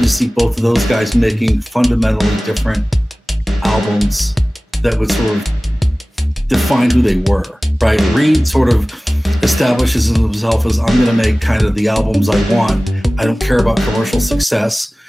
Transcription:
<<
  \new Staff \with { instrumentName = "Synth arpeggio sound" } { \time 4/4 \key g \mixolydian \tempo 4 = 83 r1 | r1 | r1 | r1 |
g16 r16 b16 d'16 g'16 g16 g16 r16 b16 d'16 g'16 g16 g16 r16 b16 d'16 | }
  \new Staff \with { instrumentName = "Analog synth bass" } { \clef bass \time 4/4 \key g \mixolydian a,,16 r16 a,,16 a,16 a,,16 r16 a,,16 a,16 a,,16 r16 a,,16 a,,16 a,,16 r16 a,,16 a,,16 | a,,16 r16 a,,16 a,,16 a,,16 r16 g,,16 a,,16 a,,16 r16 a,,16 a,,16 a,,16 r16 a,,16 a,,16 | d,16 r16 d,16 d,,16 d,16 r16 d,16 d,,16 d,16 r16 d,16 d,16 d,16 r16 d,16 d,16 | d,16 r16 d,16 d,16 d,16 r16 c,16 d,16 d,16 r16 d,16 d,16 d,,16 r16 d,16 d,16 |
g,,16 r16 g,,16 g,16 g,,16 r16 g,,16 g,16 g,,16 r16 g,,16 g,,16 g,,16 r16 g,,16 g,,16 | }
  \new DrumStaff \with { instrumentName = "Drums" } \drummode { \time 4/4 <hh bd>16 hh16 hh16 hh16 <hh sn>16 hh16 hh16 hh16 <hh bd>16 hh16 hh16 hh16 <hh sn>16 hh16 hh16 hh16 | <hh bd>16 hh16 hh16 <hh sn>16 <hh sn>16 hh16 hh16 hh16 <hh bd>16 hh16 hh16 hh16 <hh sn>16 hh16 hh16 hh16 | <hh bd>16 hh16 hh16 hh16 <hh sn>16 hh16 hh16 hh16 <hh bd>16 hh16 hh16 hh16 <hh sn>16 hh16 hh16 hh16 | <hh bd>16 hh16 hh16 <hh sn>16 <hh sn>16 hh16 hh16 hh16 <hh bd>16 hh16 hh16 hh16 <hh sn>16 hh16 hh16 hh16 |
<hh bd>16 hh16 hh16 hh16 <hh sn>16 hh16 hh16 hh16 <hh bd>16 hh16 hh16 hh16 <hh sn>16 hh16 hh16 hh16 | }
>>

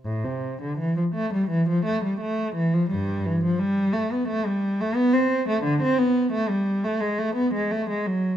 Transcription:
\new Staff \with { instrumentName = "Cello" } { \clef bass \time 4/4 \key a \minor \tempo 4 = 86 a,16 c8 d16 e16 f16 a16 g16 e16 f16 a16 g16 a8 e16 f16 | <g, g>8 e16 f16 g8 a16 b16 a16 g8 a16 b16 c'8 a16 | d16 c'16 b8 a16 g8 a16 gis16 a16 b16 gis16 a16 gis16 fis8 | }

